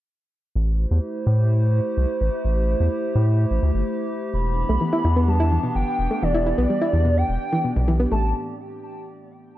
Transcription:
0.56 analog synth bass A1, ambient pad A3 E4 G4 C5
0.91 analog synth bass E2
1.26 analog synth bass A2
1.97 analog synth bass C2
2.21 analog synth bass A1
2.45 analog synth bass A1
2.80 analog synth bass E2
3.15 analog synth bass A2
3.51 analog synth bass A1
3.63 analog synth bass D2
3.74 analog synth bass G1
4.34 analog synth bass E1, ambient pad E3 B3 D4, soft synth lead B5
4.69 analog synth bass B1, synth arpeggio sound A3
4.81 synth arpeggio sound E3
4.93 synth arpeggio sound E4
5.04 analog synth bass E2, synth arpeggio sound E4
5.16 synth arpeggio sound B3
5.28 synth arpeggio sound G3, soft synth lead A5
5.40 synth arpeggio sound E4
5.52 synth arpeggio sound E3
5.63 synth arpeggio sound B2
5.75 analog synth bass G1, soft synth lead G5
5.99 analog synth bass E1
6.11 synth arpeggio sound A3
6.22 analog synth bass E1, synth arpeggio sound E3, soft synth lead D5
6.34 synth arpeggio sound E4
6.46 synth arpeggio sound E4
6.58 analog synth bass B1, synth arpeggio sound B3
6.70 synth arpeggio sound G3
6.82 synth arpeggio sound E4
6.93 analog synth bass E2, synth arpeggio sound E3
7.05 synth arpeggio sound B2
7.17 soft synth lead G5
7.29 analog synth bass E1
7.52 synth arpeggio sound E3
7.64 synth arpeggio sound B2
7.76 analog synth bass B1, synth arpeggio sound B2
7.88 synth arpeggio sound E3
8.00 synth arpeggio sound B3
8.12 analog synth bass A1, synth arpeggio sound A3, soft synth lead A5

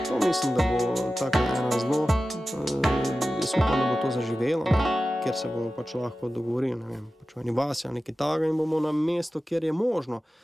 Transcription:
Already playing: five-string banjo F#3 A3 C#4 F#4
0.05 open hi-hat, shaker
0.21 five-string banjo F#4, shaker
0.42 open hi-hat, shaker
0.59 five-string banjo F#3 F#4, kick, shaker
0.79 open hi-hat, shaker
0.96 shaker
1.17 open hi-hat, shaker
1.33 five-string banjo A3 C#4 F#4, finger snap, kick, shaker
1.55 shaker
1.71 five-string banjo A3, shaker
1.93 shaker
2.09 five-string banjo A3, kick, shaker
2.30 open hi-hat, shaker
2.47 shaker
2.67 open hi-hat
2.84 five-string banjo A3 C#4 F#4, finger snap, kick, shaker
3.05 open hi-hat, shaker
3.22 five-string banjo F#4, shaker
3.42 open hi-hat, shaker
3.53 five-string banjo F#3
3.58 five-string banjo A3, kick
3.67 five-string banjo C#4
3.73 five-string banjo F#4
4.66 five-string banjo F#3
4.71 five-string banjo A3, kick
4.79 five-string banjo C#4
4.85 five-string banjo F#4

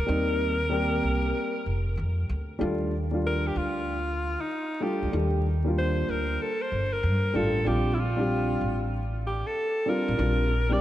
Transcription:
Already playing: alto saxophone A#4
0.06 upright bass D#2, upright piano G3 A#3 C4 D#4
0.69 upright piano G3 A#3 C4 G4
1.03 upright bass C2
1.66 upright bass F1
1.97 upright bass F2
2.29 upright bass D2
2.59 upright bass D#2, upright piano G3 A3 D4 F4
3.11 upright piano G3 A3 D4 F4
3.27 alto saxophone A#4
3.47 alto saxophone G4
3.56 upright bass D2, alto saxophone F4
4.41 alto saxophone D#4
4.80 upright piano G3 A3 D4 F4, alto saxophone G4
5.02 upright bass D2
5.12 upright bass D#2, upright piano G3 A3 D4 G4
5.64 upright piano G3 A#3 D4 F4
5.78 alto saxophone C5
6.09 upright bass D2, alto saxophone A#4
6.42 alto saxophone A4
6.61 alto saxophone C5
6.72 upright bass G1
6.93 alto saxophone A#4
7.03 upright bass G2
7.33 upright bass A1, upright piano G3 A3 D4 F4, alto saxophone A4
7.64 upright bass A#1, upright piano G3 C4 D4 F4, alto saxophone G4
7.94 alto saxophone E4
7.99 alto saxophone F4
8.17 upright piano G3 C4 D4 G4
8.61 upright bass A1
9.27 alto saxophone G4
9.47 alto saxophone A4
9.86 upright piano G3 C4 D4 F4, alto saxophone A#4
10.08 upright bass A1
10.17 upright bass A#1, upright piano G3 C4 D4 F4
10.69 upright piano G3 C4 D4 G4, alto saxophone D5

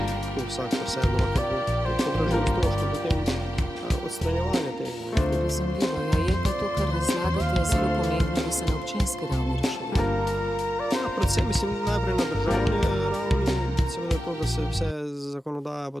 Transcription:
Already playing: fingered electric bass G1, grand piano G3 A#3 D4 F4 A#4, french horn section G3 D4 F4 A#4, string section G4 G5
0.08 closed hi-hat
0.23 closed hi-hat
0.39 closed hi-hat
0.71 flugelhorn A#4, snare, closed hi-hat
0.88 muted fingered electric bass stroke
1.02 fingered electric bass G1, kick, closed hi-hat
1.19 kick, snare
1.36 flugelhorn D5, kick, closed hi-hat
1.51 muted fingered electric bass stroke
1.67 fingered electric bass A#1, closed hi-hat
1.85 flugelhorn C5
1.99 snare, closed hi-hat
2.15 fingered electric bass A1
2.26 grand piano G3 A#3
2.30 fingered electric bass G#1, grand piano D4 F4 A#4, flugelhorn A#4, closed hi-hat
2.47 kick
2.63 fingered electric bass G1, flugelhorn D5, kick, closed hi-hat
2.78 closed hi-hat
2.94 closed hi-hat
3.10 fingered electric bass F1, kick, closed hi-hat
3.26 snare, closed hi-hat
3.58 kick, closed hi-hat
3.75 snare
3.90 kick, closed hi-hat
4.21 fingered electric bass E1, string section A#4 A#5, closed hi-hat
4.53 snare, closed hi-hat
4.85 open hi-hat
5.13 grand piano A3 C4 D4
5.17 fingered electric bass D2, french horn section D3 A3 C4 F4, grand piano F4 C5, string section C5 C6, kick, closed hi-hat
5.32 closed hi-hat
5.49 closed hi-hat
5.80 flugelhorn C5, snare, closed hi-hat
5.97 muted fingered electric bass stroke
6.12 fingered electric bass F2, kick, closed hi-hat
6.28 kick, snare
6.45 flugelhorn D5, kick, closed hi-hat
6.61 muted fingered electric bass stroke
6.77 fingered electric bass D2, closed hi-hat
6.92 flugelhorn C5
7.08 snare, closed hi-hat
7.24 fingered electric bass E2
7.40 fingered electric bass D#2, flugelhorn F5, snare, closed hi-hat
7.56 kick
7.69 fingered electric bass D2, grand piano A3 C4 D4, french horn section D4, kick, closed hi-hat
7.75 grand piano F4 A4
8.03 closed hi-hat
8.20 kick, closed hi-hat
8.36 snare, closed hi-hat
8.67 kick, closed hi-hat
9.00 kick, closed hi-hat
9.31 fingered electric bass C2, string section A4 A5, closed hi-hat
9.63 snare, closed hi-hat
9.92 fingered electric bass G1, grand piano G3 A#3 D4, string section A#4 A#5, kick, closed hi-hat
9.97 french horn section G3 A#4, grand piano F4 A#4, flugelhorn A#4, snare
10.27 closed hi-hat
10.59 closed hi-hat
10.80 flugelhorn D5
10.91 flugelhorn C5, snare, closed hi-hat
11.07 muted fingered electric bass stroke
11.22 fingered electric bass G1, kick, closed hi-hat
11.27 flugelhorn A#4
11.39 kick
11.55 kick, closed hi-hat
11.71 muted fingered electric bass stroke
11.87 fingered electric bass A#1, closed hi-hat
12.18 snare, closed hi-hat
12.34 fingered electric bass G1
12.48 fingered electric bass G#1, grand piano G3 A#3 D4, snare, closed hi-hat
12.52 grand piano F4 A#4
12.67 kick
12.83 fingered electric bass G1, kick, closed hi-hat
13.14 closed hi-hat
13.31 fingered electric bass C2, kick
13.46 snare, closed hi-hat
13.77 kick, closed hi-hat
14.10 string section G4 G5, kick, closed hi-hat
14.42 fingered electric bass A#1, closed hi-hat
14.74 fingered electric bass G1

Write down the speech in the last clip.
tako vsak pri sebi doma, ker bo po- podražilo stroške potem uh, odstranjevanja tega. Ne, tudi Razumljivo. Ja, je pa to, kar razlagate, zelo pomembno, da se na občinski ravni rešuje. Ja, predvsem mislim najprej na državni eh, ravni, seveda to, da se vse zakonodaja, pa